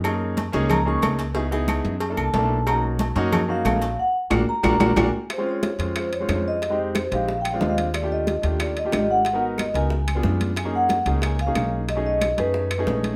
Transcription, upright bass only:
X:1
M:4/4
L:1/8
Q:1/4=182
K:Bbphr
V:1 name="Upright bass" clef=bass
G,,3 D,,3 D,,2- | D,,3 G,,2 =C,, _C,,2- | C,,3 ^F,,3 ^A,,,2 | z2 B,,, z B,,, B,,, B,,, z |
[K:Db] z3 F,,3 F,,2- | F,,3 B,,,3 E,,2- | E,,3 E,,3 A,,,2- | A,,,3 D,,3 G,,2- |
G,,3 D,,3 _C,,2- | _C,,3 ^F,,3 B,,,2 |]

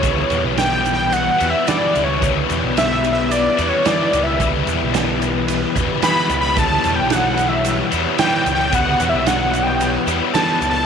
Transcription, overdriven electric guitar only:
X:1
M:4/4
L:1/8
Q:1/4=111
K:Edor
V:1 name="Overdriven electric guitar" clef=bass
[E,,B,,E,G,B,E]4- [E,,B,,E,G,B,E] [E,,B,,E,G,B,E] [E,,B,,E,G,B,E]2 | [E,,B,,E,G,B,E]4- [E,,B,,E,G,B,E] [E,,B,,E,G,B,E] [E,,B,,E,G,B,E]2 | [E,,B,,E,G,B,E]4- [E,,B,,E,G,B,E] [E,,B,,E,G,B,E] [E,,B,,E,G,B,E]2 | [E,,B,,E,G,B,E]4- [E,,B,,E,G,B,E] [E,,B,,E,G,B,E] [E,,B,,E,G,B,E]2 |
[E,,B,,E,G,B,E]4- [E,,B,,E,G,B,E] [E,,B,,E,G,B,E] [E,,B,,E,G,B,E]2 |]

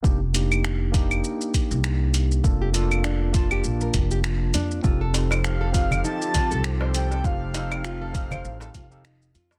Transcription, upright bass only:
X:1
M:4/4
L:1/16
Q:"Swing 16ths" 1/4=100
K:Fmix
V:1 name="Upright bass" clef=bass
F,,,8 z3 C,,4- C,, | F,,,8 B,,, z F,,,4 F,, z | F,,,8 z3 C,,4- C,, | F,,,8 A,,, z F,,,4 F,, z |]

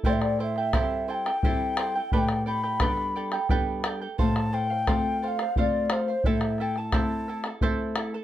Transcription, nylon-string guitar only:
X:1
M:3/4
L:1/8
Q:1/4=87
K:Am
V:1 name="Nylon-string guitar"
A,,2 [G,CE]2 [G,CE]2 | A,,2 [G,B,D]2 [G,B,D]2 | A,,2 [A,CF]2 [A,CF]2 | A,,2 [A,CE]2 [A,CE]2 |]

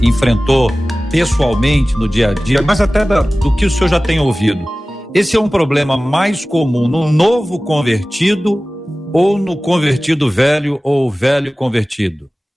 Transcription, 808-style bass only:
X:1
M:4/4
L:1/16
Q:1/4=143
K:Cm
V:1 name="808-style bass" clef=bass
A,,,6 E,,3 A,,,3 A,,,4 | E,,,8- E,,,2 E,,,3 G,,, E,,,2 | B,,,8 z8 | z16 |
z16 | z16 |]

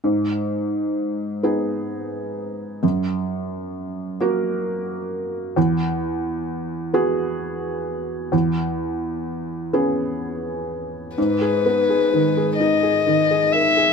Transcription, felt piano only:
X:1
M:6/8
L:1/16
Q:3/8=43
K:G#m
V:1 name="Felt piano"
G,,6 [B,DG]6 | F,,6 [A,FA]6 | E,,6 [B,FG]6 | E,,6 [B,CG]6 |
G,, G B, G D, G D G D, G A G |]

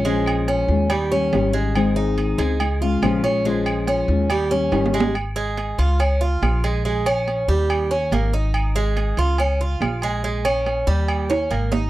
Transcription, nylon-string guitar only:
X:1
M:4/4
L:1/8
Q:1/4=141
K:Dblyd
V:1 name="Nylon-string guitar"
[F,A,DF]3 [A,DF] z [G,DG] [E,G,DG] [G,DG] | [E,A,CEA]3 [CEA] z [A,DF] [D,F,A,DF] [A,DF] | [F,A,DF]3 [A,DF] z [G,DG] [E,G,DG] [G,DG] | z8 |
z8 | z8 | z8 |]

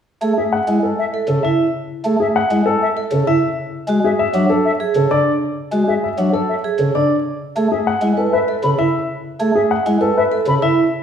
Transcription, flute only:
X:1
M:6/4
L:1/8
Q:1/4=196
K:F#m
V:1 name="Flute"
z2 e z3 e z4 z | z2 e z3 e z4 z | z2 e z3 e z4 z | z2 e z3 e z4 z |
z2 e z3 e z b z3 | z2 e z3 e z b z3 |]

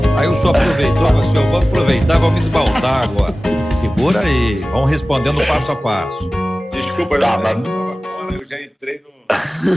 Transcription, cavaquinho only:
X:1
M:4/4
L:1/16
Q:1/4=114
K:Db
V:1 name="Cavaquinho"
[EAd]4 z2 [EAd] [EAd] [EAc]2 [EAe]2 z [EAc]2 z | [EAc]2 z [EAc]4 z3 [EAc]4 z2 | [FAd]2 z [FAd]2 z2 [FAd]2 z [FAd]2 z [FAd]2 z | [GBd]2 z [GBd]2 z2 [GBd]2 z [GBd]2 z [GBd]2 z |]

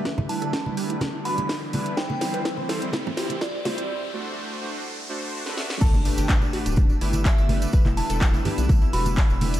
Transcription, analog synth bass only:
X:1
M:4/4
L:1/16
Q:1/4=125
K:G
V:1 name="Analog synth bass" clef=bass
E,,,2 z E,,,2 z2 B,,,2 z E,,,2 z4 | C,,2 z C,,2 z2 G,,,2 z C,,2 z C,,2 z | z16 | G,,,2 z G,,,2 z2 D,,,2 z G,,,2 z G,,,2 z |
E,,,2 z E,,,2 z2 B,,,2 z E,,,2 z E,,,2 z |]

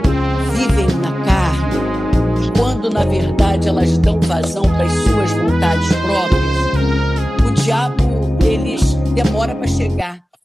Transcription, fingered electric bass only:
X:1
M:4/4
L:1/16
Q:"Swing 16ths" 1/4=72
K:Db
V:1 name="Fingered electric bass" clef=bass
D,,3 D,, D,2 D,,2 A,,,2 B,,,2 A,,, z F,,,2 | =E,,2 E,,4 E,,2 ^G,,2 E,,4 D,,2 | D,,3 A,, D,2 D,,4 D,,4 F,,,2 |]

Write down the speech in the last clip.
vivem na carne, quando na verdade elas dão vazão para as suas vontades próprias, o diabo eles demora para chegar,